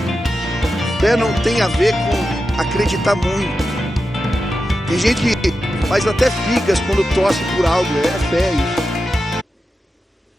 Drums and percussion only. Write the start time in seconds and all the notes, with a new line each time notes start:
0.07 floor tom
0.26 kick, floor tom, crash
0.63 kick, snare
0.73 mid tom
0.82 floor tom
1.00 kick, floor tom
1.28 floor tom, mid tom
1.37 kick, mid tom
1.56 floor tom
1.74 kick, floor tom
1.93 floor tom
2.12 kick, snare
2.21 mid tom
2.31 floor tom, mid tom
2.49 kick, floor tom
2.67 floor tom
2.77 floor tom, mid tom
2.86 kick, snare
2.95 floor tom
3.05 floor tom
3.23 kick, floor tom
3.59 kick, snare
3.68 mid tom
3.77 floor tom
3.96 kick, floor tom
4.24 floor tom, mid tom
4.33 kick, mid tom
4.52 floor tom
4.70 kick, floor tom
4.88 floor tom
5.07 kick, snare
5.17 mid tom
5.25 floor tom, mid tom
5.44 kick, floor tom
5.64 floor tom
5.73 floor tom, mid tom
5.82 kick, snare
5.91 floor tom
6.00 floor tom
6.19 kick, crash
6.37 crash
6.56 snare, crash
6.74 kick, crash
6.92 kick, crash
7.11 kick, crash
7.29 snare, crash
7.48 crash
7.66 kick, crash
7.85 crash
8.03 snare, crash
8.21 kick, crash
8.40 kick, crash
8.58 kick, crash
8.77 snare, crash
8.95 crash
9.13 kick, crash
9.32 crash